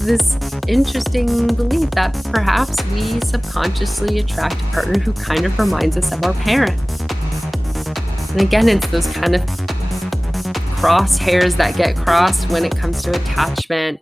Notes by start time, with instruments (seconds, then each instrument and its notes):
0.09 analog synth bass C#2, closed hi-hat
0.20 kick, closed hi-hat
0.30 analog synth bass C#2, closed hi-hat
0.41 analog synth bass C#2, open hi-hat
0.52 analog synth bass C#2, closed hi-hat
0.63 kick, closed hi-hat
0.74 analog synth bass C#2, open hi-hat
0.84 analog synth bass C#2, open hi-hat
0.95 analog synth bass C#2, closed hi-hat
1.06 kick, closed hi-hat
1.17 analog synth bass C#2, closed hi-hat
1.28 analog synth bass C#2, open hi-hat
1.38 analog synth bass C#2, closed hi-hat
1.49 kick, closed hi-hat
1.60 analog synth bass G#1, closed hi-hat
1.71 analog synth bass D#2, kick, open hi-hat
1.82 analog synth bass C#2, closed hi-hat
1.92 kick, closed hi-hat
2.03 analog synth bass C#2, closed hi-hat
2.14 analog synth bass C#2, open hi-hat
2.25 analog synth bass C#2, closed hi-hat
2.36 kick, closed hi-hat
2.46 analog synth bass G#1, closed hi-hat
2.57 analog synth bass G#1, open hi-hat
2.68 analog synth bass G#1, closed hi-hat
2.79 kick, clap, closed hi-hat
2.90 analog synth bass G#1, closed hi-hat
3.00 analog synth bass G#1, open hi-hat
3.11 analog synth bass G#1, closed hi-hat
3.22 kick, closed hi-hat
3.33 analog synth bass F#1, closed hi-hat
3.43 analog synth bass G#1, open hi-hat
3.54 analog synth bass G#1, closed hi-hat
3.65 kick, clap, closed hi-hat
3.76 analog synth bass G#1, closed hi-hat
3.87 analog synth bass G#1, open hi-hat
3.97 analog synth bass G#1, closed hi-hat
4.08 kick, closed hi-hat
4.19 analog synth bass G#1, closed hi-hat
4.30 analog synth bass G#1, open hi-hat
4.41 analog synth bass G#1, closed hi-hat
4.51 kick, clap, closed hi-hat
4.62 analog synth bass G#1, closed hi-hat
4.73 analog synth bass G#1, open hi-hat
4.84 analog synth bass G#1, closed hi-hat
4.95 kick, closed hi-hat
5.05 analog synth bass F#1, closed hi-hat
5.16 analog synth bass G#1, open hi-hat
5.27 analog synth bass G#1, closed hi-hat
5.38 kick, clap, closed hi-hat
5.48 analog synth bass G#1, closed hi-hat
5.59 analog synth bass G#1, open hi-hat
5.70 analog synth bass G#1, closed hi-hat
5.81 kick, closed hi-hat
5.92 analog synth bass D#2, closed hi-hat
6.02 analog synth bass D#2, open hi-hat
6.13 analog synth bass D#2, closed hi-hat
6.24 kick, clap, closed hi-hat
6.35 analog synth bass D#2, closed hi-hat
6.46 analog synth bass D#2, open hi-hat
6.56 analog synth bass D#2, closed hi-hat
6.67 kick, closed hi-hat
6.78 analog synth bass C#2, closed hi-hat
6.89 analog synth bass D#2, open hi-hat
7.00 analog synth bass D#2, closed hi-hat
7.10 kick, clap, closed hi-hat
7.21 analog synth bass D#2, closed hi-hat
7.32 analog synth bass D#2, open hi-hat
7.43 analog synth bass D#2, closed hi-hat
7.54 kick, closed hi-hat
7.64 analog synth bass D#2, open hi-hat
7.75 analog synth bass D#2, open hi-hat
7.86 analog synth bass D#2, closed hi-hat
7.97 kick, clap, closed hi-hat
8.07 analog synth bass D#2, closed hi-hat
8.18 analog synth bass D#2, open hi-hat
8.29 analog synth bass D#2, closed hi-hat
8.40 kick, clap, closed hi-hat
8.51 analog synth bass C#2, closed hi-hat
8.61 analog synth bass D#2, kick, open hi-hat
8.72 analog synth bass D#2, closed hi-hat
8.83 kick, clap, closed hi-hat
8.94 analog synth bass D#2, closed hi-hat
9.05 analog synth bass D#2, open hi-hat
9.15 analog synth bass D#2, closed hi-hat
9.26 kick, closed hi-hat
9.37 analog synth bass F#2, closed hi-hat
9.48 analog synth bass F#2, open hi-hat
9.59 analog synth bass F#2, closed hi-hat
9.69 kick, clap, closed hi-hat
9.80 analog synth bass F#2, closed hi-hat
9.91 analog synth bass F#2, open hi-hat
10.02 analog synth bass F#2, closed hi-hat
10.13 kick, closed hi-hat
10.23 analog synth bass E2, closed hi-hat
10.34 analog synth bass F#2, open hi-hat
10.45 analog synth bass F#2, closed hi-hat
10.56 kick, clap, closed hi-hat
10.67 analog synth bass F#2, closed hi-hat
10.77 analog synth bass F#2, open hi-hat
10.88 analog synth bass F#2, closed hi-hat
10.99 kick, closed hi-hat
11.10 analog synth bass F#2, closed hi-hat
11.20 analog synth bass F#2, open hi-hat
11.31 analog synth bass F#2, closed hi-hat
11.42 kick, clap, closed hi-hat
11.53 analog synth bass F#2, closed hi-hat
11.64 analog synth bass F#2, open hi-hat
11.74 analog synth bass F#2, closed hi-hat
11.85 kick, closed hi-hat
11.96 analog synth bass E2, closed hi-hat
12.07 analog synth bass F#2, open hi-hat
12.18 analog synth bass F#2, closed hi-hat
12.28 kick, clap, closed hi-hat
12.39 analog synth bass F#2, closed hi-hat
12.50 analog synth bass F#2, open hi-hat
12.61 analog synth bass F#2, closed hi-hat
12.71 kick, closed hi-hat
12.82 analog synth bass C#2, closed hi-hat
12.93 analog synth bass C#2, open hi-hat
13.04 analog synth bass C#2, closed hi-hat
13.15 kick, clap, closed hi-hat
13.25 analog synth bass C#2, closed hi-hat
13.36 analog synth bass C#2, open hi-hat
13.47 analog synth bass C#2, closed hi-hat
13.58 kick, closed hi-hat